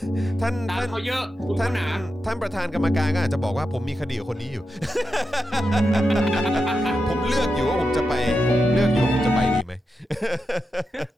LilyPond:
<<
  \new Staff \with { instrumentName = "Violin" } { \time 6/8 \key fis \minor \tempo 4. = 88 r2. | r2. | r2. | r2. |
b'8 cis''4 a''8 fis''4 | b'2~ b'8 r8 | cis''8 d''4 a''8 ges''4 | }
  \new Staff \with { instrumentName = "Viola" } { \time 6/8 \key fis \minor r2. | r2. | r2. | r2. |
gis'2.~ | gis'4. fis'4. | fis'4. ees'4. | }
  \new Staff \with { instrumentName = "Grand piano" } { \time 6/8 \key fis \minor <fis, a cis' fis'>2. | <fis, b d' fis'>2. | <fis, a cis' fis'>2.~ | <fis, a cis' fis'>2. |
fis,8 a8 cis'8 fis'8 cis'8 a8 | d,8 b8 d'8 fis'8 d'8 b8 | b,,8 b8 <d' fis'>8 c,8 a8 <ees' ges'>8 | }
  \new Staff \with { instrumentName = "Cello" } { \clef bass \time 6/8 \key fis \minor r2. | r2. | r2. | r2. |
gis4. fis4. | fis4. b4. | fis8. gis8. a4. | }
>>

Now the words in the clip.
ท่านตามท่านเขาเยอะคุณท่าเขานหนาท่านประธานกรรมการก็อาจจะบอกว่าผมมีคดีกับคนนี้อยู่ผมเลือกอยู่ว่าผมจะไปผมเลือกอยู่ว่าผมจะไปดีไหม